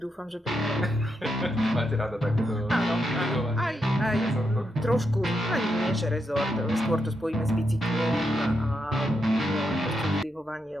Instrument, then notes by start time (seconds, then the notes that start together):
overdriven electric guitar
0.47 D2 A2 D3
0.79 D2 A2
1.25 C3 G3
1.41 D2 A2
1.57 D2 A2
1.73 D2 A2
2.21 D2 A2
2.38 D2 A2
2.70 A#2 F3 A#3
3.02 D2 A2 D3
3.34 D2 A2
3.82 C3 G3
3.98 D2 A2
4.14 D2 A2
4.30 D2 A2
4.77 D2 A2
4.93 D2 A2
5.25 A#2 F3 A#3
5.56 D2 A2 D3
5.87 D2 A2
6.36 C3 G3
6.52 D2 A2
6.69 D2 A2
6.85 D2 A2
7.34 D2 A2
7.49 D2 A2
7.81 A#2 F3 A#3
8.12 D2 A2 D3
8.45 D2 A2
8.92 C3 G3
9.08 D2 A2
9.23 D2 A2
9.40 G2 D3 G3
9.71 F2 C3
9.87 D2 A2
10.03 G2 D3 G3